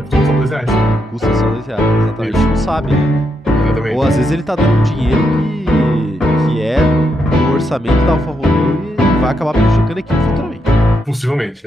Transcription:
0.12 0.36 D2 medium
0.12 0.36 D3 medium
0.12 0.36 A3 medium
0.12 0.36 B3 medium
0.12 0.36 G4 medium
0.67 0.91 A1 medium
0.67 0.91 A2 medium
0.67 0.91 F#3 medium
0.67 0.91 A3 medium
0.67 0.91 D4 medium
0.67 0.91 F#4 medium
0.67 0.91 A4 medium
1.21 1.46 A1 medium
1.21 1.46 A2 medium
1.21 1.46 F#3 medium
1.21 1.45 A3 medium
1.21 1.46 A3 medium
1.21 1.45 D4 medium
1.21 1.46 D4 medium
1.21 1.45 F#4 medium
1.21 1.46 A4 medium
1.77 2.01 A1 medium
1.77 2.02 A1 medium
1.77 2.02 A2 medium
1.77 2.01 E3 medium
1.77 2.01 A3 medium
1.77 2.01 C#4 medium
1.77 2.02 C#4 medium
1.77 2.01 E4 medium
1.77 2.02 A4 medium
2.33 2.58 E1 medium
2.33 2.58 E2 medium
2.33 2.58 E3 medium
2.33 2.58 A3 medium
2.33 2.58 C#4 medium
2.33 2.58 E4 medium
2.33 2.58 A4 medium
2.69 2.76 B1 soft
2.69 2.77 B1 soft
2.76 2.83 C2 medium
2.76 2.84 C2 medium
2.84 2.90 C#2 medium
2.84 2.91 C#2 medium
2.90 3.14 D2 medium
2.90 3.14 D3 medium
2.90 3.14 F#3 medium
2.90 3.14 A3 medium
2.90 3.14 C#4 medium
2.90 3.15 C#4 medium
2.90 3.14 D4 medium
2.90 3.15 F#4 medium
3.46 3.71 A1 medium
3.46 3.70 A2 medium
3.46 3.70 D3 medium
3.46 3.70 F#3 medium
3.46 3.70 A3 medium
3.46 3.70 C#4 medium
3.46 3.71 C#4 medium
3.46 3.70 D4 medium
3.46 3.71 F#4 medium
4.02 4.26 D2 loud
4.02 4.26 D2 medium
4.02 4.26 D3 medium
4.02 4.26 F#3 medium
4.02 4.26 A3 medium
4.02 4.26 C#4 medium
4.02 4.26 D4 medium
4.02 4.26 F#4 medium
4.57 4.81 A1 medium
4.57 4.81 A2 medium
4.57 4.81 D3 medium
4.57 4.81 F#3 medium
4.57 4.81 A3 medium
4.57 4.81 C#4 medium
4.57 4.81 D4 medium
4.57 4.81 F#4 medium
4.92 4.98 C2 medium
4.92 5.00 C2 soft
4.99 5.05 C#2 medium
4.99 5.06 C#2 medium
5.05 5.13 D2 medium
5.05 5.11 D2 medium
5.11 5.35 D#2 medium
5.11 5.36 D#2 medium
5.11 5.36 D#3 medium
5.11 5.35 A3 medium
5.11 5.36 A3 medium
5.11 5.36 B3 medium
5.11 5.35 D#4 medium
5.11 5.36 F#4 medium
5.67 5.91 D#2 loud
5.67 5.91 D#2 medium
5.67 5.91 D#3 medium
5.67 5.91 A3 medium
5.67 5.91 B3 medium
5.67 5.91 D#4 medium
5.67 5.91 F#4 medium
6.21 6.45 D#2 medium
6.21 6.45 D#2 loud
6.21 6.45 D#3 medium
6.21 6.45 A3 medium
6.21 6.46 A3 medium
6.21 6.45 B3 medium
6.21 6.46 B3 medium
6.21 6.46 D#4 medium
6.21 6.45 F#4 medium
6.76 7.01 D#2 medium
6.76 7.01 D#3 medium
6.76 7.01 A3 medium
6.76 7.01 B3 medium
6.76 7.01 D#4 medium
6.76 7.01 F#4 medium
7.12 7.19 C#2 medium
7.12 7.20 C#2 medium
7.19 7.26 D2 medium
7.26 7.33 D#2 medium
7.32 7.56 E2 medium
7.32 7.57 E2 medium
7.32 7.56 D3 medium
7.32 7.56 E3 medium
7.32 7.56 G3 medium
7.32 7.56 B3 medium
7.32 7.56 D4 medium
7.32 7.56 E4 medium
7.87 8.11 B1 medium
7.87 8.11 B2 medium
7.87 8.11 D3 medium
7.87 8.11 G3 medium
7.87 8.11 B3 medium
7.87 8.11 D4 medium
7.87 8.11 E4 medium
7.87 8.12 E4 medium
8.43 8.67 E2 medium
8.43 8.67 E2 loud
8.43 8.67 D3 medium
8.43 8.67 E3 medium
8.43 8.67 G3 medium
8.43 8.67 B3 medium
8.43 8.67 D4 medium
8.43 8.67 E4 medium
8.98 9.22 B1 medium
8.98 9.22 B2 medium
8.98 9.22 D3 medium
8.98 9.22 G3 medium
8.98 9.22 B3 medium
8.98 9.22 D4 medium
8.98 9.22 E4 medium
9.53 9.78 A1 medium
9.53 9.77 A2 medium
9.53 9.77 C#3 medium
9.53 9.78 E3 medium
9.53 9.77 A3 medium
9.53 9.78 A3 medium
9.53 9.77 C#4 medium
9.53 9.77 E4 medium
9.53 9.78 E4 medium
10.09 10.34 E1 medium
10.09 10.34 E2 medium
10.09 10.33 C#3 medium
10.09 10.34 E3 medium
10.09 10.33 A3 medium
10.09 10.34 A3 medium
10.09 10.33 C#4 medium
10.09 10.33 E4 medium
10.09 10.34 E4 medium
10.64 10.90 A1 loud
10.64 10.90 A1 medium
10.64 10.90 A2 medium
10.64 10.90 C#3 medium
10.64 10.90 E3 medium
10.64 10.89 A3 medium
10.64 10.90 A3 medium
10.64 10.89 C#4 medium
10.64 10.89 E4 medium
10.64 10.90 E4 medium

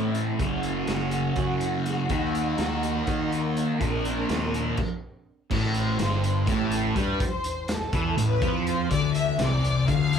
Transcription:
0.00 0.31 A2 medium
0.00 0.38 A2 medium
0.00 0.39 E3 medium
0.00 0.39 A3 loud
0.00 2.07 A3 medium
0.00 0.39 C4 medium
0.00 0.38 E4 medium
0.15 closed hi-hat medium
0.38 0.82 F#1 medium
0.38 2.08 F#2 medium
0.38 2.09 C#3 medium
0.38 2.09 F#3 medium
0.38 2.07 C#4 medium
0.38 3.76 F#4 medium
0.38 kick loud
0.38 closed hi-hat medium
0.63 closed hi-hat medium
0.87 1.30 F#1 medium
0.87 snare loud
0.87 closed hi-hat medium
1.11 closed hi-hat medium
1.36 2.01 F#2 medium
1.36 kick loud
1.36 closed hi-hat medium
1.61 closed hi-hat medium
1.86 snare soft
1.86 closed hi-hat medium
2.09 2.53 D#2 medium
2.09 3.79 D#3 medium
2.09 3.79 A#3 loud
2.09 3.80 A#3 medium
2.09 3.79 D#4 medium
2.09 kick loud
2.09 closed hi-hat medium
2.35 closed hi-hat medium
2.58 3.01 D#2 medium
2.58 snare loud
2.58 closed hi-hat medium
2.83 closed hi-hat medium
3.07 3.71 D#3 medium
3.07 kick loud
3.07 closed hi-hat medium
3.32 closed hi-hat medium
3.57 closed hi-hat medium
3.79 4.23 A#1 medium
3.79 4.76 A#2 medium
3.79 4.76 F3 medium
3.79 4.76 A#3 loud
3.79 4.78 C4 medium
3.79 4.78 D4 medium
3.79 4.78 A#4 medium
3.79 kick loud
3.79 closed hi-hat medium
4.05 closed hi-hat medium
4.29 4.72 D#2 medium
4.29 snare loud
4.29 closed hi-hat medium
4.54 closed hi-hat medium
4.77 kick medium
4.77 crash medium
5.51 5.96 A1 medium
5.51 10.18 A1 medium
5.51 10.18 E2 medium
5.51 5.98 A2 loud
5.51 kick medium
5.51 crash loud
5.74 6.45 C5 medium
5.74 closed hi-hat medium
5.99 6.44 G1 medium
5.99 6.47 G2 loud
5.99 snare loud
5.99 closed hi-hat medium
6.24 closed hi-hat medium
6.47 6.93 A1 medium
6.47 6.95 A2 loud
6.47 kick medium
6.47 closed hi-hat medium
6.51 6.73 G4 medium
6.71 6.97 A4 medium
6.71 closed hi-hat medium
6.95 7.19 G2 loud
6.95 7.19 G3 loud
6.95 7.21 B4 medium
6.95 kick medium
6.95 closed hi-hat medium
7.20 kick loud
7.20 closed hi-hat medium
7.25 7.71 C5 medium
7.44 closed hi-hat medium
7.68 8.19 A4 medium
7.68 snare loud
7.68 closed hi-hat loud
7.93 8.16 E2 medium
7.93 8.17 E3 loud
7.93 kick loud
7.93 closed hi-hat medium
8.17 8.40 A1 medium
8.17 8.37 A2 medium
8.17 closed hi-hat loud
8.23 8.69 B4 loud
8.42 8.87 F2 medium
8.42 8.90 F3 loud
8.42 kick loud
8.42 closed hi-hat medium
8.67 8.89 C5 medium
8.67 closed hi-hat medium
8.91 9.36 D2 medium
8.91 9.38 D3 loud
8.91 9.14 D5 loud
8.91 kick loud
8.91 closed hi-hat loud
9.15 9.37 E5 loud
9.15 closed hi-hat medium
9.39 9.84 C2 loud
9.39 9.87 C3 medium
9.39 9.86 D5 loud
9.39 snare loud
9.39 closed hi-hat medium
9.64 closed hi-hat medium
9.87 10.18 D2 medium
9.87 10.18 D3 loud
9.87 10.18 F5 loud
9.87 kick loud
9.87 closed hi-hat medium
10.13 closed hi-hat medium

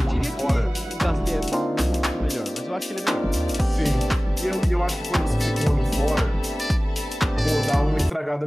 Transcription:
0.00 0.98 G3 loud
0.00 0.98 A3 medium
0.00 0.99 D4 medium
0.00 0.99 E4 medium
0.00 1.53 E4 medium
0.00 0.99 F#4 loud
0.00 0.30 A4 medium
0.00 1.53 B4 medium
0.00 0.30 E5 medium
0.00 0.30 B5 medium
0.13 0.20 D2 medium
0.23 open hi-hat medium
0.23 shaker medium
0.39 1.53 F#5 medium
0.39 closed hi-hat medium
0.39 shaker soft
0.49 kick loud
0.49 closed hi-hat medium
0.49 shaker soft
0.75 open hi-hat medium
0.75 shaker medium
0.91 closed hi-hat medium
0.91 shaker soft
1.01 1.11 E2 medium
1.01 1.50 G3 loud
1.01 1.50 A3 medium
1.01 1.50 D4 medium
1.01 1.50 E4 medium
1.01 1.51 F#4 loud
1.01 kick loud
1.01 clap loud
1.01 closed hi-hat medium
1.01 shaker soft
1.17 1.47 E1 loud
1.26 open hi-hat medium
1.26 shaker medium
1.42 closed hi-hat soft
1.42 shaker soft
1.48 closed hi-hat medium
1.52 3.05 A#3 loud
1.52 3.05 C4 medium
1.52 3.06 D4 medium
1.52 3.06 D#4 medium
1.52 3.06 F4 loud
1.52 closed hi-hat medium
1.52 shaker soft
1.71 5.14 G4 medium
1.78 2.11 C2 medium
1.78 clap medium
1.78 open hi-hat medium
1.78 shaker medium
1.94 closed hi-hat medium
1.94 shaker soft
2.04 clap loud
2.04 closed hi-hat medium
2.04 shaker soft
2.20 2.27 A#1 medium
2.30 open hi-hat medium
2.30 shaker medium
2.46 4.87 D5 medium
2.46 closed hi-hat medium
2.46 shaker soft
2.56 closed hi-hat medium
2.56 shaker soft
2.82 open hi-hat medium
2.82 shaker medium
2.98 closed hi-hat medium
2.98 shaker soft
3.08 3.57 A#3 loud
3.08 3.57 C4 medium
3.08 3.57 D4 medium
3.08 3.57 D#4 medium
3.08 3.58 F4 loud
3.08 clap loud
3.08 closed hi-hat medium
3.08 shaker soft
3.24 3.35 G1 loud
3.33 3.51 D#2 loud
3.33 open hi-hat medium
3.33 shaker medium
3.49 3.80 A1 medium
3.49 closed hi-hat soft
3.49 shaker medium
3.54 closed hi-hat medium
3.59 5.12 A3 loud
3.59 5.12 B3 medium
3.59 5.12 C4 medium
3.59 5.13 D4 medium
3.59 5.13 G4 loud
3.59 8.10 A4 medium
3.59 8.10 A5 medium
3.59 kick loud
3.59 closed hi-hat medium
3.59 crash medium
3.59 shaker soft
3.76 8.10 E5 medium
3.85 4.18 A1 medium
3.85 open hi-hat loud
3.85 shaker medium
4.01 closed hi-hat medium
4.01 shaker soft
4.11 kick loud
4.11 clap loud
4.11 closed hi-hat medium
4.11 shaker soft
4.26 4.34 G1 medium
4.26 8.10 B5 medium
4.37 open hi-hat medium
4.37 shaker medium
4.53 closed hi-hat medium
4.53 shaker soft
4.63 kick loud
4.63 closed hi-hat medium
4.63 shaker soft
4.89 open hi-hat loud
4.89 shaker medium
5.04 closed hi-hat medium
5.04 shaker soft
5.14 5.25 A1 medium
5.14 5.64 A3 loud
5.14 5.64 B3 medium
5.14 5.64 C4 medium
5.14 5.64 D4 medium
5.14 5.64 G4 loud
5.14 kick loud
5.14 clap loud
5.14 closed hi-hat medium
5.14 shaker soft
5.30 5.87 A2 loud
5.40 5.51 A4 medium
5.40 open hi-hat medium
5.40 shaker medium
5.56 5.63 A4 medium
5.56 closed hi-hat soft
5.56 shaker soft
5.61 closed hi-hat medium
5.66 7.19 A3 loud
5.66 7.19 B3 medium
5.66 7.19 C4 medium
5.66 7.20 D4 medium
5.66 7.20 G4 loud
5.66 kick loud
5.66 closed hi-hat medium
5.66 shaker soft
5.92 6.25 A1 loud
5.92 open hi-hat loud
5.92 shaker loud
6.08 closed hi-hat medium
6.08 shaker medium
6.18 kick loud
6.18 clap loud
6.18 closed hi-hat medium
6.18 shaker soft
6.34 6.41 G1 medium
6.44 open hi-hat medium
6.44 shaker loud
6.59 6.75 D5 medium
6.59 closed hi-hat medium
6.59 shaker medium
6.70 kick loud
6.70 closed hi-hat medium
6.70 shaker soft
6.96 open hi-hat loud
6.96 shaker medium
7.11 closed hi-hat medium
7.11 shaker medium
7.21 7.32 A1 medium
7.21 7.71 A3 loud
7.21 7.71 B3 medium
7.21 7.71 C4 medium
7.21 7.71 D4 medium
7.21 7.71 G4 loud
7.21 kick loud
7.21 clap loud
7.21 closed hi-hat medium
7.21 shaker soft
7.37 7.68 A2 loud
7.37 7.80 D5 loud
7.48 open hi-hat medium
7.48 shaker loud
7.63 closed hi-hat soft
7.63 shaker soft
7.68 closed hi-hat medium
7.73 8.10 G3 medium
7.73 8.10 A3 medium
7.73 8.10 D4 medium
7.73 8.10 E4 medium
7.73 8.10 F#4 loud
7.73 kick loud
7.73 closed hi-hat medium
7.73 shaker soft
7.99 8.10 E2 loud
7.99 open hi-hat loud
7.99 shaker medium
8.05 8.10 F#5 medium

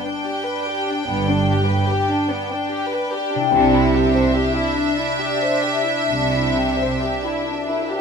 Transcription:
0.00 2.32 G2 medium
0.00 2.36 D4 soft
0.00 3.49 D4 medium
0.00 2.41 G4 soft
0.00 2.45 B4 soft
0.00 3.49 G5 medium
0.06 0.26 D4 medium
0.26 0.46 G4 medium
0.45 0.67 B4 medium
0.67 0.88 G4 medium
0.87 1.08 D4 medium
1.07 1.77 G1 medium
1.07 1.77 G2 medium
1.07 1.27 B3 medium
1.29 1.50 D4 medium
1.50 1.70 G4 medium
1.68 1.90 B4 medium
1.88 2.10 G4 medium
2.10 2.30 D4 medium
2.29 2.50 B3 medium
2.52 2.72 D4 medium
2.71 2.92 G4 medium
2.92 3.12 B4 medium
3.13 3.33 G4 medium
3.33 7.25 C3 medium
3.33 3.52 D4 medium
3.40 7.30 E4 medium
3.44 7.34 G4 medium
3.49 8.01 D4 medium
3.49 7.39 D5 medium
3.49 8.01 E5 medium
3.53 4.21 C2 medium
3.53 4.21 C3 loud
3.53 3.72 D4 medium
3.74 3.94 E4 medium
3.94 4.14 G4 medium
4.13 4.34 C5 medium
4.34 4.55 G4 medium
4.55 4.76 E4 medium
4.75 4.97 D4 medium
4.97 5.18 E4 medium
5.19 5.40 G4 medium
5.41 5.63 C5 medium
5.63 5.85 G4 medium
5.86 6.09 E4 medium
6.08 6.86 C2 medium
6.08 6.87 C3 medium
6.08 6.30 D4 medium
6.32 6.56 E4 medium
6.56 6.79 G4 medium
6.80 7.02 C5 medium
7.02 7.25 G4 medium
7.24 7.47 E4 medium
7.47 7.70 D4 medium
7.69 7.93 E4 soft
7.90 8.01 G4 medium

